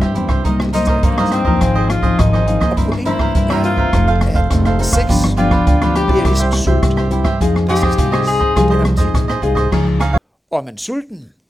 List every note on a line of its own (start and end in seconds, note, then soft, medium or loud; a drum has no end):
0.00 0.43 G2 medium
0.00 0.15 G2 medium
0.00 0.11 G3 medium
0.00 0.11 C4 medium
0.00 0.11 E4 medium
0.00 0.14 G4 medium
0.00 0.15 C5 medium
0.00 0.15 E5 medium
0.00 cross-stick medium
0.00 closed hi-hat soft
0.15 0.27 E2 medium
0.15 0.41 G3 medium
0.15 0.41 C4 medium
0.15 0.29 E4 soft
0.15 0.41 E4 medium
0.15 0.29 G4 soft
0.15 0.28 C5 soft
0.15 0.27 E5 medium
0.15 closed hi-hat soft
0.28 0.42 C2 medium
0.28 0.44 G4 medium
0.28 0.43 C5 medium
0.28 0.43 E5 medium
0.28 kick medium
0.28 cross-stick medium
0.28 closed hi-hat soft
0.44 0.94 C2 medium
0.44 1.01 C3 medium
0.44 0.70 G3 medium
0.44 0.71 A#3 medium
0.44 0.58 D#4 soft
0.44 0.71 D#4 medium
0.44 0.58 A#4 soft
0.44 0.59 C5 medium
0.44 0.59 D#5 medium
0.44 kick medium
0.44 closed hi-hat medium
0.60 muted cavaquinho stroke soft
0.60 cross-stick medium
0.73 1.02 G3 medium
0.73 1.02 A#3 medium
0.73 0.87 D#4 medium
0.73 1.06 D#4 medium
0.73 1.02 D#4 medium
0.73 0.87 A#4 medium
0.73 0.87 C5 medium
0.73 0.86 D#5 medium
0.73 closed hi-hat medium
0.87 1.02 A#4 medium
0.87 1.02 C5 medium
0.87 1.01 D#5 medium
0.87 kick medium
0.87 cross-stick medium
0.87 closed hi-hat soft
1.03 1.40 G2 medium
1.03 1.59 G2 medium
1.03 1.32 A#3 medium
1.03 1.16 D#4 medium
1.03 1.17 A#4 medium
1.03 1.17 C5 medium
1.03 1.17 D#5 medium
1.03 kick medium
1.03 closed hi-hat medium
1.18 1.43 G3 medium
1.18 1.43 A#3 medium
1.18 1.43 D#4 medium
1.18 1.46 A#4 medium
1.18 1.45 C5 medium
1.18 1.44 D#5 medium
1.18 cross-stick medium
1.18 closed hi-hat soft
1.32 1.92 C4 medium
1.32 cross-stick medium
1.32 closed hi-hat medium
1.44 1.58 D#2 medium
1.44 2.00 F3 medium
1.44 2.00 C4 medium
1.44 2.00 D#4 medium
1.44 1.60 A#4 medium
1.44 1.60 C5 medium
1.44 1.59 D#5 medium
1.44 kick medium
1.61 1.98 G#1 loud
1.61 2.17 G#2 soft
1.61 1.74 F4 medium
1.61 1.75 G#4 soft
1.61 1.75 C5 medium
1.61 1.74 D#5 medium
1.61 kick medium
1.61 cross-stick medium
1.61 closed hi-hat medium
1.75 1.88 G#4 medium
1.75 1.88 C5 medium
1.75 1.88 D#5 medium
1.89 2.21 F4 loud
1.89 muted cavaquinho stroke soft
1.89 cross-stick medium
1.89 closed hi-hat medium
2.02 2.16 G#1 medium
2.02 2.43 F3 medium
2.02 2.43 C4 medium
2.02 2.44 D#4 medium
2.02 2.32 G#4 medium
2.02 2.32 C5 medium
2.02 2.31 D#5 medium
2.02 kick medium
2.02 closed hi-hat soft
2.19 2.56 G#1 loud
2.19 2.74 D#3 medium
2.19 2.77 D#4 medium
2.19 kick loud
2.19 cross-stick medium
2.19 closed hi-hat medium
2.33 2.46 G#4 medium
2.33 2.46 C5 medium
2.33 2.47 D#5 medium
2.33 cross-stick medium
2.47 2.65 F3 medium
2.47 2.66 C4 medium
2.47 2.66 D#4 medium
2.47 2.61 F4 soft
2.47 2.61 G#4 soft
2.47 2.60 C5 soft
2.47 2.59 D#5 soft
2.47 closed hi-hat soft
2.60 2.74 D#2 medium
2.60 2.76 G#4 medium
2.60 2.75 C5 medium
2.60 2.75 D#5 medium
2.60 kick medium
2.60 cross-stick medium
2.60 closed hi-hat soft
2.77 3.26 G1 medium
2.77 3.33 G2 medium
2.77 2.95 E3 medium
2.77 2.95 A#3 medium
2.77 2.95 C4 medium
2.77 2.90 E4 medium
2.77 2.91 A#4 medium
2.77 2.91 C5 medium
2.77 2.91 E5 medium
2.77 kick medium
2.77 closed hi-hat medium
2.92 muted cavaquinho stroke soft
2.92 cross-stick medium
3.05 3.45 E3 medium
3.05 3.45 A#3 medium
3.05 3.45 C4 medium
3.05 3.19 E4 medium
3.05 3.60 E4 medium
3.05 3.19 A#4 medium
3.05 3.19 C5 medium
3.05 3.18 E5 medium
3.05 closed hi-hat soft
3.19 3.34 A#4 medium
3.19 3.34 C5 medium
3.19 3.33 E5 medium
3.19 kick medium
3.19 cross-stick medium
3.35 3.72 G2 medium
3.35 3.90 G2 medium
3.35 3.48 E4 medium
3.35 3.49 A#4 medium
3.35 3.49 C5 medium
3.35 3.49 E5 medium
3.35 kick medium
3.35 closed hi-hat medium
3.50 3.89 E3 medium
3.50 3.89 A#3 medium
3.50 3.89 C4 medium
3.50 3.78 A#4 medium
3.50 3.77 C5 medium
3.50 3.76 E5 medium
3.50 cross-stick medium
3.50 closed hi-hat soft
3.64 4.18 F4 medium
3.64 closed hi-hat soft
3.76 3.90 G1 medium
3.76 3.92 A#4 medium
3.76 3.92 C5 medium
3.76 3.91 E5 medium
3.76 kick medium
3.93 4.30 F1 loud
3.93 4.48 F2 medium
3.93 4.47 D#3 soft
3.93 4.47 A3 medium
3.93 4.47 C4 medium
3.93 4.06 D#4 medium
3.93 4.07 A4 soft
3.93 4.07 C5 medium
3.93 4.06 F5 soft
3.93 kick medium
3.93 cross-stick medium
3.93 closed hi-hat medium
4.07 4.20 A4 medium
4.07 4.21 C5 medium
4.07 4.21 F5 medium
4.07 closed hi-hat soft
4.21 muted cavaquinho stroke soft
4.21 cross-stick medium
4.21 closed hi-hat medium
4.34 4.47 F1 medium
4.34 4.65 A4 medium
4.34 4.64 C5 medium
4.34 4.64 F5 medium
4.34 kick medium
4.34 closed hi-hat soft
4.51 4.88 F1 loud
4.51 5.06 C3 medium
4.51 4.76 D#3 medium
4.51 4.76 A3 medium
4.51 4.76 C4 medium
4.51 kick medium
4.51 cross-stick medium
4.51 closed hi-hat medium
4.65 4.79 A4 medium
4.65 4.79 C5 medium
4.65 4.79 F5 medium
4.65 cross-stick medium
4.65 closed hi-hat soft
4.79 5.06 D#3 medium
4.79 5.07 A3 medium
4.79 5.07 C4 medium
4.79 4.93 D#4 medium
4.79 4.93 A4 medium
4.79 4.93 C5 soft
4.79 4.92 F5 medium
4.79 closed hi-hat soft
4.92 5.05 F1 medium
4.92 5.08 A4 soft
4.92 5.07 C5 medium
4.92 5.07 F5 medium
4.92 kick medium
4.92 cross-stick medium
4.92 closed hi-hat soft
5.08 5.58 G1 loud
5.08 5.64 G2 medium
5.08 5.26 F3 medium
5.08 5.26 B3 medium
5.08 5.27 D4 medium
5.08 5.22 F4 medium
5.08 5.22 G4 medium
5.08 5.23 B4 medium
5.08 5.23 D5 medium
5.08 kick medium
5.08 closed hi-hat medium
5.24 muted cavaquinho stroke soft
5.24 cross-stick medium
5.37 5.77 F3 medium
5.37 5.77 B3 medium
5.37 5.77 D4 medium
5.37 5.51 F4 medium
5.37 5.92 F4 medium
5.37 5.51 G4 medium
5.37 5.51 B4 medium
5.37 5.50 D5 medium
5.37 closed hi-hat soft
5.51 5.66 G4 medium
5.51 5.65 B4 medium
5.51 5.65 D5 medium
5.51 kick medium
5.51 cross-stick medium
5.51 closed hi-hat soft
5.66 6.04 D2 medium
5.66 6.22 D3 medium
5.66 5.80 F4 medium
5.66 5.80 G4 medium
5.66 5.81 B4 medium
5.66 5.80 D5 medium
5.66 kick medium
5.66 closed hi-hat medium
5.81 6.06 F3 medium
5.81 6.06 B3 medium
5.81 6.07 D4 medium
5.81 6.10 G4 medium
5.81 6.09 B4 medium
5.81 6.08 D5 medium
5.81 cross-stick medium
5.81 closed hi-hat soft
5.95 6.50 G4 loud
5.95 cross-stick medium
5.95 closed hi-hat medium
6.08 6.21 B1 loud
6.08 6.63 C4 medium
6.08 6.63 E4 medium
6.08 6.63 G4 medium
6.08 6.24 G4 medium
6.08 6.23 B4 medium
6.08 6.23 D5 medium
6.08 kick medium
6.24 6.62 C2 loud
6.24 6.80 C3 medium
6.24 6.38 E4 medium
6.24 6.38 G4 medium
6.24 6.39 C5 soft
6.24 6.38 E5 medium
6.24 kick medium
6.24 cross-stick medium
6.24 closed hi-hat medium
6.39 6.52 G4 medium
6.39 6.52 C5 medium
6.39 6.53 E5 medium
6.53 muted cavaquinho stroke soft
6.53 cross-stick medium
6.53 closed hi-hat medium
6.66 6.79 C2 loud
6.66 7.06 C4 medium
6.66 7.06 E4 medium
6.66 7.07 G4 medium
6.66 6.96 G4 medium
6.66 6.96 C5 medium
6.66 6.95 E5 medium
6.66 kick medium
6.66 closed hi-hat soft
6.83 7.20 C2 loud
6.83 7.38 G2 medium
6.83 kick medium
6.83 cross-stick medium
6.83 closed hi-hat medium
6.97 7.10 G4 medium
6.97 7.11 C5 medium
6.97 7.10 E5 medium
6.97 cross-stick medium
7.11 7.28 C4 medium
7.11 7.25 E4 soft
7.11 7.28 E4 medium
7.11 7.28 G4 medium
7.11 7.25 G4 medium
7.11 7.24 C5 soft
7.11 7.23 E5 medium
7.11 closed hi-hat medium
7.24 7.37 G2 medium
7.24 7.40 G4 medium
7.24 7.39 C5 medium
7.24 7.38 E5 medium
7.24 kick medium
7.24 cross-stick medium
7.24 closed hi-hat soft
7.40 7.90 F2 medium
7.40 7.96 F3 medium
7.40 7.65 C4 medium
7.40 7.65 D#4 medium
7.40 7.54 F4 medium
7.40 7.54 G#4 medium
7.40 7.65 G#4 medium
7.40 7.54 C5 medium
7.40 7.55 D#5 medium
7.40 kick medium
7.40 closed hi-hat medium
7.55 muted cavaquinho stroke soft
7.55 cross-stick medium
7.68 8.08 C4 medium
7.68 8.08 D#4 medium
7.68 7.82 F4 medium
7.68 8.23 G4 loud
7.68 7.83 G#4 medium
7.68 7.82 C5 medium
7.68 7.81 D#5 medium
7.68 closed hi-hat medium
7.82 7.97 G#4 medium
7.82 7.97 C5 medium
7.82 7.96 D#5 medium
7.82 kick medium
7.82 cross-stick medium
7.97 8.35 C2 medium
7.97 8.53 C3 medium
7.97 8.11 F4 medium
7.97 8.12 G#4 medium
7.97 8.12 C5 medium
7.97 8.11 D#5 medium
7.97 kick loud
7.97 closed hi-hat medium
8.12 8.52 C4 medium
8.12 8.52 D#4 medium
8.12 8.40 G#4 medium
8.12 8.52 G#4 medium
8.12 8.39 C5 medium
8.12 8.38 D#5 medium
8.12 cross-stick medium
8.12 closed hi-hat soft
8.27 8.81 G#4 medium
8.27 closed hi-hat medium
8.39 8.53 F2 medium
8.39 8.54 G#4 medium
8.39 8.54 C5 medium
8.39 8.54 D#5 medium
8.39 kick medium
8.55 8.93 C2 loud
8.55 9.11 F3 medium
8.55 8.83 C4 medium
8.55 8.84 D#4 medium
8.55 8.69 F4 medium
8.55 8.69 G#4 soft
8.55 8.84 G#4 medium
8.55 8.70 C5 medium
8.55 8.69 D#5 medium
8.55 kick medium
8.55 cross-stick medium
8.55 closed hi-hat medium
8.70 8.83 G#4 medium
8.70 8.83 C5 medium
8.70 8.83 D#5 medium
8.70 closed hi-hat soft
8.84 muted cavaquinho stroke soft
8.84 cross-stick medium
8.84 closed hi-hat medium
8.97 9.11 F2 medium
8.97 9.38 C4 medium
8.97 9.38 D#4 medium
8.97 9.27 G#4 medium
8.97 9.38 G#4 medium
8.97 9.27 C5 medium
8.97 9.26 D#5 medium
8.97 kick medium
8.97 closed hi-hat soft
9.14 9.40 A#1 medium
9.14 9.69 C3 medium
9.14 kick medium
9.14 cross-stick medium
9.14 closed hi-hat medium
9.28 9.41 G#4 medium
9.28 9.42 C5 medium
9.28 9.42 D#5 medium
9.28 cross-stick medium
9.28 closed hi-hat soft
9.42 9.68 C2 medium
9.42 9.67 C4 medium
9.42 9.67 D#4 medium
9.42 9.56 F4 medium
9.42 9.56 G#4 medium
9.42 9.67 G#4 medium
9.42 9.55 C5 medium
9.42 9.54 D#5 medium
9.42 closed hi-hat soft
9.55 9.71 G#4 medium
9.55 9.70 C5 medium
9.55 9.69 D#5 medium
9.55 kick medium
9.55 cross-stick medium
9.55 closed hi-hat soft
9.71 10.18 C#2 medium
9.71 10.18 C#3 medium
9.71 9.99 F3 medium
9.71 9.99 G#3 medium
9.71 9.85 D#4 medium
9.71 9.99 D#4 medium
9.71 9.85 G#4 medium
9.71 9.85 C#5 soft
9.71 9.86 F5 medium
9.71 kick medium
9.71 cross-stick medium
9.71 crash medium
9.87 muted cavaquinho stroke soft
10.00 10.13 D#4 medium
10.00 10.14 G#4 medium
10.00 10.13 C#5 medium
10.00 10.12 F5 medium
10.00 cross-stick medium
10.00 closed hi-hat medium
10.13 10.18 F3 medium
10.13 10.18 G#4 medium
10.13 10.18 C#5 medium
10.13 10.18 F5 medium
10.13 kick medium